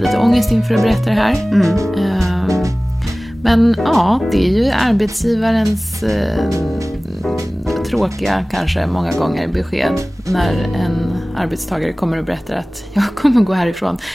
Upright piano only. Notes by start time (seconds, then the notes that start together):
0.04 A#3 B3 D#4 F#4 B4 F#5
0.31 D#5
0.74 A#3 B3 D#4 F#4 C#5
1.17 D#5
1.60 A4 D#5
1.76 A3 C#4 E4 G#4
2.48 A3 C#4 D#4 F#4
3.77 G#3 B3 D#4 F#4
4.20 G#3 B3 D#4 E4
6.36 A#3 C#4 D#4 G4
7.23 B3 D#4 F#4 G#4
7.66 B3 D#4 E4 G#4
9.11 C#4 D4 F#4 G#4
9.83 C#4 D#4 G4 C#5
10.34 G#2 F#3
10.42 A#3
10.46 B3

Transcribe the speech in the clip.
lite ångest inför att berätta det här. Ehm, men ja, det är ju arbetsgivarens tråkiga, kanske många gånger, besked när en arbetstagare kommer och berättar att jag kommer gå härifrån.